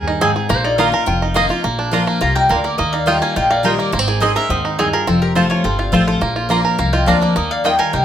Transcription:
Already playing: upright bass D#2, steel-string acoustic guitar G2, five-string banjo G#4 A#4, resonator guitar played with a steel bar D#5
0.08 five-string banjo D#4
0.21 steel-string acoustic guitar G#2, mandolin C4 G#4 D#5 G#5, five-string banjo C4
0.36 five-string banjo G#4
0.49 upright bass A#1, steel-string acoustic guitar A#2, five-string banjo A#3, resonator guitar played with a steel bar C5
0.64 five-string banjo D#4, resonator guitar played with a steel bar D5
0.78 steel-string acoustic guitar D#3 A#3 D#4 F4, mandolin A#3 F4 D#5 A#5, five-string banjo F4, resonator guitar played with a steel bar F5
0.92 steel-string acoustic guitar D#4 F4, five-string banjo A#4
1.06 upright bass F1, steel-string acoustic guitar F2, five-string banjo F4, resonator guitar played with a steel bar G5
1.22 five-string banjo D#4
1.34 steel-string acoustic guitar D#3 A#3 D#4 F4, mandolin A#3 F4 D#5 A#5, five-string banjo A#3, resonator guitar played with a steel bar F5
1.49 steel-string acoustic guitar D#4 F4, five-string banjo F4
1.64 upright bass A#1, steel-string acoustic guitar A#2, five-string banjo A#3
1.79 five-string banjo D4
1.91 steel-string acoustic guitar F3 A#3 D4 F4, mandolin A#3 F4 D5 A#5, five-string banjo F4
2.07 five-string banjo A#3
2.21 upright bass C2, steel-string acoustic guitar C3, five-string banjo F4, resonator guitar played with a steel bar F5, mandolin A#5
2.36 five-string banjo A#3, resonator guitar played with a steel bar D#5, mandolin G5
2.49 upright bass D2, steel-string acoustic guitar D3, mandolin A#3 F4 D5 F5 A#5, five-string banjo A#4, resonator guitar played with a steel bar D5
2.64 five-string banjo A#3, resonator guitar played with a steel bar A#4, mandolin D5
2.78 upright bass D#2, steel-string acoustic guitar D#3, five-string banjo A#3, resonator guitar played with a steel bar A#4, mandolin D#5
2.93 five-string banjo D#4, resonator guitar played with a steel bar D5, mandolin F5
3.06 steel-string acoustic guitar D#3 G3 D#4 F4, mandolin A#3 F4 D#5 G5, five-string banjo F4, resonator guitar played with a steel bar D#5
3.22 five-string banjo A#3, resonator guitar played with a steel bar F5, mandolin G#5
3.36 upright bass A#1, steel-string acoustic guitar A#2, five-string banjo F4, resonator guitar played with a steel bar D#5, mandolin G5
3.50 five-string banjo A#3, resonator guitar played with a steel bar D5, mandolin F5
3.63 steel-string acoustic guitar D#3 G3 D#4 F4, mandolin A#3 F4 D#5 G5, five-string banjo A#4, resonator guitar played with a steel bar A#4
3.79 five-string banjo A#3, resonator guitar played with a steel bar A#4, mandolin D5
3.92 upright bass G#1, steel-string acoustic guitar G#2, five-string banjo A#3, resonator guitar played with a steel bar G#4, mandolin C5
3.99 five-string banjo C4
4.08 five-string banjo G#4, resonator guitar played with a steel bar A#4, mandolin D5
4.20 steel-string acoustic guitar G#3 C4 D#4 G#4, mandolin C4 G#4 D#5 G#5, five-string banjo D#4, resonator guitar played with a steel bar C5
4.35 steel-string acoustic guitar D#4 G#4, five-string banjo A#4, resonator guitar played with a steel bar C5, mandolin E5
4.49 upright bass D#2, steel-string acoustic guitar G#2, five-string banjo C4, resonator guitar played with a steel bar C5, mandolin D#5
4.65 five-string banjo D#4
4.78 steel-string acoustic guitar G2, mandolin C4 G#4 A#4 D#5 G#5, resonator guitar played with a steel bar D#4, five-string banjo G#4
4.93 resonator guitar played with a steel bar F4, mandolin G#4, five-string banjo A#4
5.07 upright bass F1, steel-string acoustic guitar F2, five-string banjo C4, resonator guitar played with a steel bar F4, mandolin A4
5.22 resonator guitar played with a steel bar G4, mandolin A#4
5.35 steel-string acoustic guitar F3 A3 C4 F4, mandolin C4 F4 C5 A5, five-string banjo F4, resonator guitar played with a steel bar A4
5.50 five-string banjo F4, resonator guitar played with a steel bar A4, mandolin C#5
5.64 upright bass G1, steel-string acoustic guitar C3, five-string banjo C4, resonator guitar played with a steel bar A4, mandolin C5
5.79 resonator guitar played with a steel bar D4, mandolin F4, five-string banjo F4
5.92 upright bass A1, steel-string acoustic guitar F3 A3 C4 F4, mandolin C4 F4 A4 C5 A5, five-string banjo F4, resonator guitar played with a steel bar F4
6.07 five-string banjo F4, resonator guitar played with a steel bar A4, mandolin C5
6.21 upright bass A#1, steel-string acoustic guitar A#2, five-string banjo A#3
6.36 five-string banjo F4
6.49 steel-string acoustic guitar F3 A#3 D4 F4, five-string banjo A#3, mandolin A#3 F4 D5 A#5
6.65 five-string banjo A#4
6.78 upright bass C2, steel-string acoustic guitar F2, five-string banjo A#3, resonator guitar played with a steel bar F5, mandolin A#5
6.93 five-string banjo F4, resonator guitar played with a steel bar D#5, mandolin G5
7.06 upright bass D2, steel-string acoustic guitar F3 A#3 D4 F4, mandolin A#3 F4 D5 F5 A#5, five-string banjo D4, resonator guitar played with a steel bar D5
7.22 five-string banjo A#3, resonator guitar played with a steel bar A#4, mandolin D5
7.36 upright bass D#2, steel-string acoustic guitar D#3, five-string banjo A#3, resonator guitar played with a steel bar A#4, mandolin D#5
7.51 resonator guitar played with a steel bar D5, mandolin F5
7.64 steel-string acoustic guitar D#3 G3 D#4 F4, mandolin A#3 F4 D#5 G5, five-string banjo D#4, resonator guitar played with a steel bar D#5
7.79 five-string banjo A#4, resonator guitar played with a steel bar F5, mandolin G#5
7.93 upright bass C2, steel-string acoustic guitar C3, five-string banjo A#3, resonator guitar played with a steel bar D#5, mandolin G5

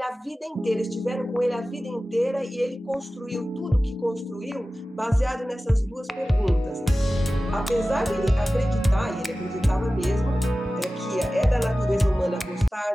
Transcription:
0.55 tine electric piano F#3 A3 C#4 E4 G#4
1.36 finger snap
2.94 finger snap
3.31 tine electric piano F#3 B3 C#4 D#4 A4
3.72 kick
4.52 finger snap
5.12 kick
5.69 kick
6.09 tine electric piano A4 F#5, finger snap
6.29 tine electric piano F#4 D#5, kick
6.48 tine electric piano D#4 B4, kick
6.70 tine electric piano C#4 A4
6.86 fingered electric bass F#1, clean electric guitar F#2 C#4, tine electric piano F#3 A3 C#4 E4 G#4, ambient pad A3 F#5 E6, soft synth lead C#5, kick, closed hi-hat, crash, impact
7.26 clean electric guitar E3 A3 C#4, closed hi-hat
7.49 soft synth lead D#5, muted fingered electric bass stroke
7.67 clean electric guitar E3, soft synth lead E5, finger snap, closed hi-hat
8.06 clean electric guitar B3, soft synth lead C#5, muted fingered electric bass stroke, closed hi-hat
8.28 fingered electric bass F#1, clean electric guitar C#4, soft synth lead C#5, kick
8.46 fingered electric bass A1, closed hi-hat
8.84 fingered electric bass A1, clean electric guitar E3, kick, closed hi-hat
9.25 finger snap, closed hi-hat
9.63 fingered electric bass B1, clean electric guitar B2, tine electric piano F#3 B3 C#4 D#4 A4, ambient pad B4 A5 D#6, kick, closed hi-hat
10.03 fingered electric bass B1, clean electric guitar B2 D#4, closed hi-hat
10.42 clean electric guitar F#3 A3 D#4, soft synth lead B4, closed hi-hat
10.65 soft synth lead B4, muted fingered electric bass stroke
10.82 clean electric guitar F#3, soft synth lead C#5, finger snap, closed hi-hat
11.22 clean electric guitar D#4, ambient pad G#5, muted fingered electric bass stroke, closed hi-hat
11.43 fingered electric bass A1, soft synth lead D#5, kick
11.62 fingered electric bass B1, closed hi-hat
12.00 fingered electric bass C#2, clean electric guitar F#3, kick, closed hi-hat
12.41 finger snap, muted fingered electric bass stroke, closed hi-hat
12.61 fingered electric bass B1, kick

